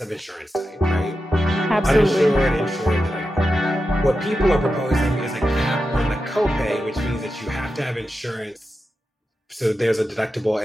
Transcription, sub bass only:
0.80 1.00 E2 medium
1.31 1.52 E2 medium
1.83 2.03 E1 medium
2.34 2.54 E1 loud
2.85 3.05 E2 loud
3.37 3.57 E2 medium
3.88 4.08 E1 medium
4.39 4.59 E1 loud
4.91 5.11 C2 loud
5.42 5.62 C2 loud
5.93 6.13 G1 medium
6.44 6.64 G1 loud
6.96 7.16 C2 loud
7.47 7.67 C2 loud
7.98 8.18 G1 medium
8.49 8.70 G1 loud

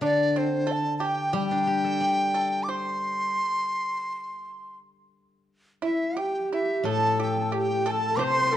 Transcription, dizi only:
0.05 0.39 D5 medium
0.38 0.74 C5 medium
0.72 0.97 A5 medium
0.98 1.08 A5 medium
1.06 1.37 G5 medium
1.38 2.65 G5 loud
2.63 2.72 D6 medium
2.71 4.78 C6 loud
5.84 6.20 E5 medium
6.18 6.52 G5 medium
6.53 6.84 E5 medium
6.89 7.19 A5 medium
7.23 7.53 G5 medium
7.59 7.93 G5 medium
7.91 8.18 A5 loud
8.16 8.26 D6 medium
8.24 8.57 C6 loud

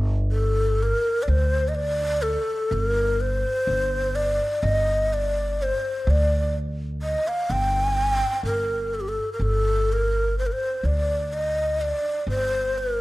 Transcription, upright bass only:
0.00 0.92 G1 loud
1.28 2.35 D2 medium
2.71 3.43 G1 medium
3.67 4.39 G1 medium
4.63 5.70 G1 medium
6.07 7.14 D2 medium
7.50 8.21 G1 medium
8.43 9.15 G1 medium
9.39 10.47 G1 medium
10.83 11.91 D2 medium
12.27 12.99 G1 medium

